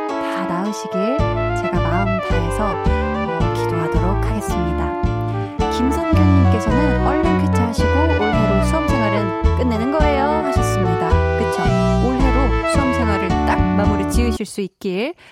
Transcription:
Already playing: trumpet G#4
0.08 trumpet C#4 E4, cavaquinho E4 A4 C#5 E5
0.64 cavaquinho E4 A4 C#5 E5, trumpet A4
0.92 trumpet E5
1.18 upright bass A1, cavaquinho D4 A4 D5 F5, trumpet F4 D5
1.35 trumpet E5
1.49 trumpet F5
1.64 trumpet E5
1.74 upright bass A1, cavaquinho D4 A4 D5 F5, trumpet D5
1.92 trumpet F5
2.05 trumpet E5
2.19 trumpet D5
2.24 trumpet F#4
2.30 upright bass G1, cavaquinho D4 G4 B4 D5, trumpet G4 B4
2.47 trumpet C5
2.61 trumpet D5
2.73 trumpet A4
2.84 upright bass D2, cavaquinho D4 G4 B4 D5, trumpet B4
3.02 trumpet C5
3.14 cavaquinho G4 B4 D5, trumpet D5
3.27 trumpet B4
3.40 upright bass A1, cavaquinho D4 A4 D5 F5, trumpet F4 A4
3.56 trumpet A#4
3.71 trumpet A4
3.84 trumpet A#4
3.94 upright bass A1, cavaquinho E4 A4 C#5 E5, trumpet E4
3.98 trumpet A4
4.13 trumpet G4
4.23 cavaquinho A4 C#5 E5, trumpet A4
4.40 trumpet G4
4.48 upright bass D2, trumpet D4 F4, cavaquinho D4 A4 D5 F5
5.03 upright bass A1, trumpet D4, cavaquinho D4 A4 D5 F5
5.33 trumpet G4
5.59 upright bass D2, cavaquinho D4 A4 D5 F#5, trumpet E4 A4
5.90 trumpet A4
6.02 trumpet E5
6.13 upright bass F#2, cavaquinho D4 A4 D5 F#5, trumpet D5
6.44 cavaquinho A4 D5 F#5, trumpet C#5
6.68 upright bass B1, cavaquinho D#4 B4 D#5 F#5, trumpet D#4 B4
6.99 trumpet F#4
7.23 upright bass F#2, trumpet C#4 F#4, cavaquinho D#4 B4 D#5 F#5
7.53 trumpet A4
7.78 upright bass E2, trumpet D4 B4, cavaquinho E4 G4 B4 D5
8.08 trumpet B4
8.20 trumpet F#5
8.33 upright bass B1, cavaquinho E4 G4 B4 D5, trumpet E5
8.64 trumpet D5
8.88 upright bass A1, cavaquinho E4 A4 C#5 E5, trumpet E4 C#5
9.18 trumpet A4
9.44 upright bass E2, cavaquinho E4 A4 C#5 E5, trumpet A4
9.66 trumpet A4
9.74 trumpet G4, cavaquinho A4 C#5 E5
10.00 upright bass D2, cavaquinho D4 A4 D5 F#5, trumpet F#4 A4
10.30 trumpet A4
10.43 trumpet E5
10.56 upright bass A1, cavaquinho D4 A4 D5 F#5, trumpet D5
10.84 trumpet A4, cavaquinho A4 D5 F#5
11.10 upright bass E2, cavaquinho E4 G4 B4 E5, trumpet G4 B4
11.41 trumpet B4
11.55 trumpet F#5
11.64 upright bass B1, cavaquinho E4 G4 B4 E5
11.69 trumpet E5
12.19 upright bass A1, cavaquinho E4 A4 C#5 E5, trumpet E4 A4
12.50 trumpet A4
12.63 trumpet E5
12.73 upright bass E2, cavaquinho E4 A4 C#5 E5, trumpet C#5
13.03 trumpet A4
13.29 upright bass D2, trumpet D4 F#4, cavaquinho F#4 A4 D5 E5
13.58 upright bass F#2
13.84 upright bass E2, trumpet D4, cavaquinho F#4 A4 D5 E5
14.13 upright bass D2, trumpet F#4

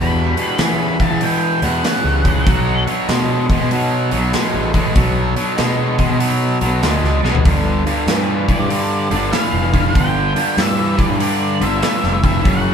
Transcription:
Already playing: overdriven electric guitar E2 B2, picked electric bass E2, tonewheel organ D4 F#4 G4 B4, lead electric guitar B5
0.36 overdriven electric guitar E2 B2, open hi-hat
0.58 overdriven electric guitar E2 C#3, picked electric bass E3, lead electric guitar B5, snare, open hi-hat
1.00 overdriven electric guitar E2 C#3, lead electric guitar A5, kick, open hi-hat
1.11 picked electric bass E3
1.21 overdriven electric guitar E2 B2, lead electric guitar G5, open hi-hat
1.61 picked electric bass E2, overdriven electric guitar E2 B2, tonewheel organ D4 F#4 G4 B4, lead electric guitar F#5, open hi-hat
1.83 overdriven electric guitar E2 C#3, tonewheel organ D4 F#4 G4 B4, snare, open hi-hat
2.04 picked electric bass C#2
2.25 overdriven electric guitar E2 C#3, kick, open hi-hat
2.46 picked electric bass B1, overdriven electric guitar B2 F#3, tonewheel organ D4 F#4 A4 C#5, kick, open hi-hat
2.87 overdriven electric guitar B2 F#3, open hi-hat
3.09 overdriven electric guitar B2 G#3, picked electric bass B2, snare, open hi-hat
3.50 overdriven electric guitar B2 G#3, kick, open hi-hat
3.61 picked electric bass B2
3.71 overdriven electric guitar B2 F#3, open hi-hat
4.11 picked electric bass B1, overdriven electric guitar B2 F#3, tonewheel organ D4 F#4 A4 C#5, open hi-hat
4.33 overdriven electric guitar B2 G#3, tonewheel organ D4 F#4 A4 C#5, snare, open hi-hat
4.54 picked electric bass A1
4.74 overdriven electric guitar B2 G#3, kick, open hi-hat
4.95 picked electric bass B1, overdriven electric guitar B2 F#3, tonewheel organ D4 F#4 A4 C#5, kick, open hi-hat
5.36 overdriven electric guitar B2 F#3, open hi-hat
5.58 overdriven electric guitar B2 G#3, picked electric bass B2, snare, open hi-hat
5.98 overdriven electric guitar B2 G#3, kick, open hi-hat
6.10 picked electric bass B2
6.20 overdriven electric guitar B2 F#3, open hi-hat
6.61 picked electric bass B1, overdriven electric guitar B2 F#3, tonewheel organ D4 F#4 A4 C#5, open hi-hat
6.82 picked electric bass D2, overdriven electric guitar B2 G#3, tonewheel organ D4 F#4 A4 D5, snare, open hi-hat
7.03 picked electric bass C#2, snare
7.23 picked electric bass B1, overdriven electric guitar B2 G#3, snare
7.34 picked electric bass A1, floor tom
7.45 picked electric bass G1, overdriven electric guitar G2 D3, tonewheel organ D4 F4 A4 B4, kick, open hi-hat
7.86 overdriven electric guitar G2 D3, open hi-hat
8.06 picked electric bass G2, overdriven electric guitar G2 E3, snare, open hi-hat
8.48 overdriven electric guitar G2 E3, lead electric guitar D5, kick, open hi-hat
8.59 picked electric bass G2
8.70 overdriven electric guitar G2 D3, open hi-hat
9.10 picked electric bass G1, overdriven electric guitar G2 D3, tonewheel organ D4 F4 A4 D5, open hi-hat
9.32 overdriven electric guitar G2 E3, tonewheel organ D4 F4 A4 B4, lead electric guitar F5, snare, open hi-hat
9.53 picked electric bass F1
9.73 overdriven electric guitar G2 E3, kick, open hi-hat
9.95 picked electric bass G1, overdriven electric guitar G2 D3, tonewheel organ D4 F4 A4 B4, lead electric guitar G5, kick, open hi-hat
10.36 overdriven electric guitar G2 D3, open hi-hat
10.57 overdriven electric guitar G2 E3, picked electric bass G2, lead electric guitar E5, snare, open hi-hat
10.97 overdriven electric guitar G2 E3, lead electric guitar D5, kick, open hi-hat
11.09 picked electric bass G2
11.19 overdriven electric guitar G2 D3, lead electric guitar D5, open hi-hat
11.61 picked electric bass G1, overdriven electric guitar G2 D3, tonewheel organ D4 F4 A4 B4, lead electric guitar E5, open hi-hat
11.81 overdriven electric guitar G2 E3, tonewheel organ D4 F4 A4 D5, snare, open hi-hat
12.04 picked electric bass F1, snare
12.23 overdriven electric guitar G2 E3, lead electric guitar E5, kick, open hi-hat
12.44 picked electric bass F#1, overdriven electric guitar F#2 C#3, tonewheel organ C#4 E4 A4 A#4, kick, open hi-hat
12.48 lead electric guitar F#5

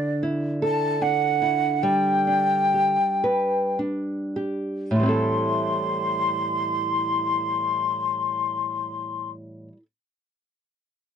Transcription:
Already playing: nylon-string guitar D3 D4, flute D5
0.23 nylon-string guitar E4
0.62 nylon-string guitar A4, flute A5
1.01 nylon-string guitar D4, flute F#5
1.42 nylon-string guitar E4
1.83 nylon-string guitar G3, flute G5
2.27 nylon-string guitar D4
2.74 nylon-string guitar G4
3.24 nylon-string guitar B4
3.79 nylon-string guitar D4
4.36 nylon-string guitar G4
4.91 nylon-string guitar A2, flute C6
4.95 nylon-string guitar E3
5.00 nylon-string guitar G3 C4
5.06 nylon-string guitar E4 A4

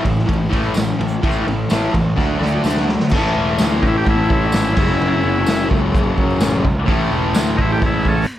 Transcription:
0.03 picked electric bass A1, distorted electric guitar A2 E3, kick, ride
0.19 snare
0.26 picked electric bass A1, distorted electric guitar A2 E3, kick, ride
0.49 picked electric bass A1, distorted electric guitar A2 E3 A3, kick
0.53 ride
0.74 picked electric bass A1, distorted electric guitar A2 E3, snare, ride, tambourine
0.99 picked electric bass A1, distorted electric guitar A2 E3, ride
1.22 picked electric bass A1, distorted electric guitar A2 E3 A3, kick, ride
1.45 picked electric bass A1, distorted electric guitar A2 E3, ride
1.69 picked electric bass A1, distorted electric guitar A2 E3 A3, snare, ride, tambourine
1.92 picked electric bass A1, distorted electric guitar A2 E3, kick, ride
2.16 picked electric bass D2, distorted electric guitar D3 A3 D4, kick, snare
2.38 picked electric bass D2, distorted electric guitar D3 A3 D4, snare
2.64 picked electric bass D2, distorted electric guitar D3 A3 D4, snare, tambourine
2.77 snare
2.89 distorted electric guitar D3 A3, snare
3.00 snare
3.11 picked electric bass A1, distorted electric guitar A2 E3, kick, crash
3.16 distorted electric guitar A3
3.36 picked electric bass E1
3.58 picked electric bass D2, snare, tambourine, crash
3.83 picked electric bass A1, transistor combo organ D#4, kick
3.87 transistor combo organ E4
3.98 transistor combo organ G4
4.06 picked electric bass A1, transistor combo organ E4, kick, crash
4.30 picked electric bass A1, transistor combo organ E4, kick
4.52 picked electric bass G#1, snare, tambourine, crash
4.76 picked electric bass F#1, distorted electric guitar F#2 C#3 F#3, kick, crash
5.01 picked electric bass F#1, crash
5.24 picked electric bass F#1
5.46 picked electric bass F#1, snare, tambourine, crash
5.71 picked electric bass C#2, kick
5.95 picked electric bass F#1, kick, crash
6.18 picked electric bass F#2, kick
6.40 picked electric bass A1, snare, tambourine, crash
6.65 picked electric bass C#2, kick
6.86 picked electric bass A1, distorted electric guitar A2 E3 A3, kick, crash
7.11 picked electric bass E1
7.33 picked electric bass D2, snare, tambourine, crash
7.57 picked electric bass A1, transistor combo organ D#4, kick
7.61 transistor combo organ E4
7.72 transistor combo organ G4
7.82 picked electric bass A1, kick, crash
7.86 transistor combo organ E4
8.05 picked electric bass A1, transistor combo organ C#4 A4, kick

